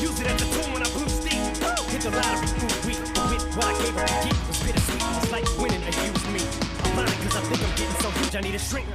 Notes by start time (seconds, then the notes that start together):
Already playing: D#4 B4 G#5
0.06 shaker
0.16 shaker
0.28 G#3 B3 D#4 G#4, shaker
0.39 open hi-hat, shaker
0.52 shaker
0.62 shaker
0.75 shaker
0.85 open hi-hat, shaker
0.98 shaker
1.08 shaker
1.21 shaker
1.31 G#3 B3 D#4 G#4, open hi-hat, shaker
1.44 shaker
1.55 shaker
1.67 shaker
1.77 open hi-hat, shaker
1.90 shaker
2.01 shaker
2.13 G#3 B3 D#4 G#4, shaker
2.23 G#3 B3 D#4 A#4, open hi-hat, shaker
2.36 shaker
2.47 shaker
2.59 shaker
2.69 open hi-hat, shaker
2.82 shaker
2.93 shaker
3.06 shaker
3.15 G#3 B3 D#4 G#4, open hi-hat, shaker
3.29 shaker
3.39 shaker
3.52 shaker
3.62 G#3 B3 D#4 G#4, open hi-hat, shaker
3.75 shaker
3.85 shaker
3.97 G#3 B3 D#4 G#4, shaker
4.08 G#3 B3 D#4 G#4, open hi-hat, shaker
4.21 shaker
4.31 E4, kick, snare, riser, high woodblock, shaker
4.44 shaker
4.54 open hi-hat, shaker
4.67 shaker
4.77 kick, snare, shaker
4.90 shaker
5.00 A#3 C#4 E4 A#4, open hi-hat, shaker
5.13 shaker
5.20 A#4 C#5, kick, snare, shaker
5.36 shaker
5.46 open hi-hat, high woodblock, shaker
5.59 G#4, shaker
5.69 G#4, kick, snare, shaker
5.82 A#3 C#4 E4 A#4, shaker
5.92 A#3 C#4 E4 C#5, open hi-hat, shaker
6.06 shaker
6.15 kick, snare, high woodblock, shaker
6.25 A#5, shaker
6.38 open hi-hat, shaker
6.52 shaker
6.62 kick, snare, shaker
6.75 shaker
6.85 A#3 C#4 E4 F#4 A#4, kick, open hi-hat, shaker
6.97 F#4, shaker
7.08 kick, snare, shaker
7.21 shaker
7.31 open hi-hat, high woodblock, shaker
7.44 shaker
7.54 kick, snare, shaker
7.66 A#3 C#4 E4 A#4, shaker
7.77 open hi-hat, shaker
7.90 shaker
8.00 kick, snare, high woodblock, shaker
8.13 shaker
8.23 snare, open hi-hat, shaker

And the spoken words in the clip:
And wanting it both ways. Fame made me a balloon. Cause my ego inflated when I flew see. But it was confusing. Cause all I wanted to do was be the Bruce Lee of loose leaf, abused ink. Use it as a tool when I blew steam. Woo! Hit the lottery, ooh wee. But with what I gave up to get, it was bittersweet. It was like winning a used me. Ironic, cause I think I'm getting so huge, I need a shrink.